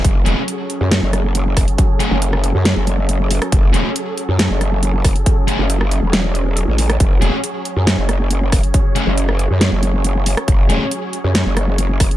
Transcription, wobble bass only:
X:1
M:4/4
L:1/16
Q:1/4=138
K:F#m
V:1 name="Wobble bass" clef=bass
F,,,2 E,,, z4 F,,2 F,,,6 z | z3 F,,,4 F,,2 F,,,6 z | F,,,2 E,,, z4 F,,2 F,,,6 z | z3 F,,,4 E,,,6 A,,,3 |
F,,,2 E,,, z4 F,,2 F,,,6 z | z3 F,,,4 F,,2 F,,,6 z | F,,,2 E,,, z4 F,,2 F,,,6 z |]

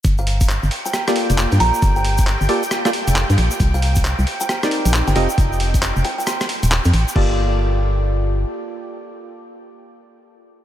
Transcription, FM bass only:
X:1
M:4/4
L:1/16
Q:"Swing 16ths" 1/4=135
K:Gm
V:1 name="FM bass" clef=bass
G,,,4- G,,, G,,, z4 z F,,,2 G,, B,,, z | G,,,4- G,,, G,,, z4 z F,,,2 G,, B,,, z | C,,4- C,, C,, z4 z B,,,2 G,,, F,,, z | F,,,4- F,,, F,,, z4 z E,,,2 F,, A,,, z |
G,,,12 z4 | z16 |]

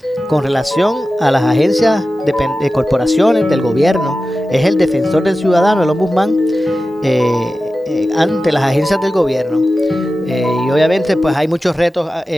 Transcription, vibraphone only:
X:1
M:3/4
L:1/16
Q:1/4=111
K:Bmix
V:1 name="Vibraphone"
B z G z c z2 G z3 G | B z G z c z2 G z3 G | c z A z d z2 A z3 A | c z A z d z2 A z3 A |
B z G z c z2 G z3 G | B z G z c z2 G z3 G | c z A z d z2 A z3 A |]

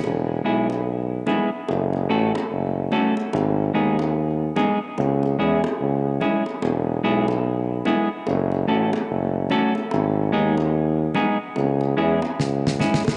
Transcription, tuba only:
X:1
M:4/4
L:1/16
Q:"Swing 16ths" 1/4=73
K:E
V:1 name="Tuba" clef=bass
E,,,2 B,,,4 z2 F,,,2 A,,, z F,,,2 z2 | G,,,2 D,,4 z2 C,,2 E,, z C,,2 z2 | E,,,2 B,,,4 z2 F,,,2 A,,, z F,,,2 z2 | G,,,2 D,,4 z2 C,,2 E,, z C,,2 z2 |]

